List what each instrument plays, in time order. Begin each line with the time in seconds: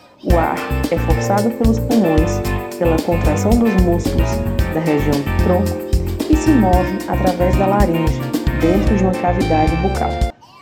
0.30 fretless electric bass A#1, tine electric piano C4 F4 A4 A#4 D5, clean electric guitar C4 D4 A4, kick, closed hi-hat, shaker
0.43 muted clean electric guitar stroke, shaker
0.57 clean electric guitar C4 D4 A4, snare, closed hi-hat, shaker
0.70 fretless electric bass C2, clean electric guitar C4 D4 A4, shaker
0.83 muted clean electric guitar stroke, snare, closed hi-hat, shaker
0.97 fretless electric bass A#1, clean electric guitar C4 D4 A4, shaker
1.10 fretless electric bass A#2, clean electric guitar C4 D4 A4, tine electric piano C4 F4 A4 A#4 C5, kick, closed hi-hat, shaker
1.18 tine electric piano D5
1.24 muted clean electric guitar stroke, shaker
1.37 muted clean electric guitar stroke, closed hi-hat, shaker
1.50 muted clean electric guitar stroke, shaker
1.64 fretless electric bass A#1, kick, closed hi-hat, shaker
1.77 muted clean electric guitar stroke, shaker
1.90 tine electric piano C4 F4 A4 A#4 D5, muted clean electric guitar stroke, snare, closed hi-hat, shaker
2.04 clean electric guitar C4 D4 A4, shaker
2.17 fretless electric bass G1, tine electric piano B3 F4 G4 A4 D5, clean electric guitar B3 F4 A4, kick, closed hi-hat, shaker
2.31 muted clean electric guitar stroke, shaker
2.44 fretless electric bass G1, clean electric guitar B3 F4 A4, closed hi-hat, shaker
2.58 muted clean electric guitar stroke, shaker
2.71 muted clean electric guitar stroke, closed hi-hat, shaker
2.85 fretless electric bass B1, clean electric guitar B3 F4 A4, shaker
2.98 muted clean electric guitar stroke, snare, closed hi-hat, shaker
3.11 fretless electric bass G1, clean electric guitar B3 F4 A4, shaker
3.24 fretless electric bass G2, tine electric piano B3 F4 G4 A4 A#4, clean electric guitar B3 F4 A4, kick, closed hi-hat, shaker
3.31 tine electric piano B4
3.38 muted clean electric guitar stroke, shaker
3.50 muted clean electric guitar stroke, kick, closed hi-hat, shaker
3.65 clean electric guitar B3 F4 A4, snare, shaker
3.78 fretless electric bass G1, muted clean electric guitar stroke, kick, closed hi-hat, shaker
3.92 muted clean electric guitar stroke, shaker
4.04 fretless electric bass F#1, tine electric piano A#3 E4 F#4 G#4 C#5, muted clean electric guitar stroke, snare, closed hi-hat, shaker
4.18 fretless electric bass A#1, clean electric guitar E4 G#4 A#4, kick, shaker
4.31 fretless electric bass E1, tine electric piano A#3 E4 F#4 G#4 C#5, muted clean electric guitar stroke, closed hi-hat, shaker
4.45 fretless electric bass F#1, muted clean electric guitar stroke, shaker
4.58 fretless electric bass F1, tine electric piano G#3 D#4 F4 G4 C5, clean electric guitar D#4 G4 A4, kick, closed hi-hat, shaker
4.64 tine electric piano A3
4.72 muted clean electric guitar stroke, shaker
4.86 clean electric guitar D#4 G4 A4, snare, closed hi-hat, shaker
4.99 fretless electric bass G1, clean electric guitar D#4 G4 A4, shaker
5.12 muted clean electric guitar stroke, snare, closed hi-hat, shaker
5.26 fretless electric bass F1, clean electric guitar D#4 G4 A4, shaker
5.39 fretless electric bass F2, tine electric piano A3 D#4 F4 G4 C5, clean electric guitar D#4 G4 A4, kick, closed hi-hat, shaker
5.53 muted clean electric guitar stroke, shaker
5.66 muted clean electric guitar stroke, closed hi-hat, shaker
5.80 muted clean electric guitar stroke, shaker
5.93 fretless electric bass F1, kick, closed hi-hat, shaker
6.06 muted clean electric guitar stroke, snare, shaker
6.19 tine electric piano A3 D#4 F4 G4 D#5, muted clean electric guitar stroke, snare, closed hi-hat, shaker
6.33 clean electric guitar D#4 G4 A4, kick, shaker
6.46 fretless electric bass A#1, tine electric piano A3 D#4 F4 G4 A4, clean electric guitar D#4 G4 A4, closed hi-hat, shaker
6.60 muted clean electric guitar stroke, shaker
6.73 fretless electric bass C2, tine electric piano A#3 D4 D#4 F4 C5, clean electric guitar D#4 F4 A#4, kick, closed hi-hat, shaker
6.87 muted clean electric guitar stroke, shaker
7.00 muted clean electric guitar stroke, snare, closed hi-hat, shaker
7.13 fretless electric bass C2, clean electric guitar D#4 F4 A#4, shaker
7.26 muted clean electric guitar stroke, snare, closed hi-hat, shaker
7.40 fretless electric bass C2, clean electric guitar D#4 F4 A#4, shaker
7.52 fretless electric bass C3, tine electric piano A#3 D4 D#4 F4 C5, clean electric guitar D#4 F4 A#4, kick, closed hi-hat, shaker
7.67 muted clean electric guitar stroke, shaker
7.80 muted clean electric guitar stroke, kick, closed hi-hat, shaker
7.94 clean electric guitar D#4 F4 A#4, shaker
8.07 fretless electric bass C3, muted clean electric guitar stroke, kick, closed hi-hat, shaker
8.20 horn section A#3 D4 G4 D5, muted clean electric guitar stroke, snare, shaker
8.33 tine electric piano A#3 D4 D#4 F4 C5, muted clean electric guitar stroke, snare, closed hi-hat, shaker
8.47 fretless electric bass C2, clean electric guitar D#4 F4 A#4, kick, shaker
8.59 fretless electric bass G1, tine electric piano A#3 D4 D#4 F4 D#5, horn section C4 D#4 A4 D#5, muted clean electric guitar stroke, open hi-hat, shaker
8.74 fretless electric bass A1, muted clean electric guitar stroke, shaker
8.86 fretless electric bass A#1, tine electric piano A#3 C#4 F4 A4 C5, clean electric guitar C4 D4 A4, kick, closed hi-hat
8.92 tine electric piano D4
9.01 muted clean electric guitar stroke
9.13 clean electric guitar C4 D4 A4, snare, closed hi-hat
9.27 fretless electric bass A#1, clean electric guitar C4 D4 A4
9.40 fretless electric bass A1, tine electric piano A#3 D4 F4 A4 C5, soprano saxophone G5, muted clean electric guitar stroke, snare, closed hi-hat
9.54 clean electric guitar C4 D4 A4
9.67 fretless electric bass C2, clean electric guitar C4 D4 A4, kick, closed hi-hat
9.80 tine electric piano A#3 D4 F4 A4 C5, muted clean electric guitar stroke
9.87 tine electric piano D5
9.94 fretless electric bass D2, soprano saxophone F5, muted clean electric guitar stroke, closed hi-hat
10.07 muted clean electric guitar stroke, snare
10.21 kick, closed hi-hat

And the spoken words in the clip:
O ar é forçado pelos pulmões, pela contração dos músculos da região do tronco e se move através da laringe, dentro de uma cavidade bucal.